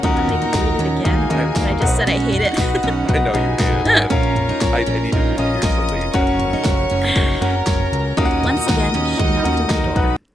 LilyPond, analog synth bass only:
\new Staff \with { instrumentName = "Analog synth bass" } { \clef bass \time 4/4 \key dis \minor \tempo 4 = 118 dis,4 dis,8 dis,8 dis,8 dis,8 dis,8 b,,8~ | b,,4 b,,8 b,,8 b,,8 b,,8 b,,8 gis,,8 | ais,,4 ais,,8 ais,,8 ais,,8 ais,,8 ais,,8 eis,,8 | fis,,4 fis,,8 fis,,8 fis,,8 fis,,8 fis,,8 cis,8 |
dis,4 dis,8 dis,8 dis,8 dis,8 dis,8 b,,8 | }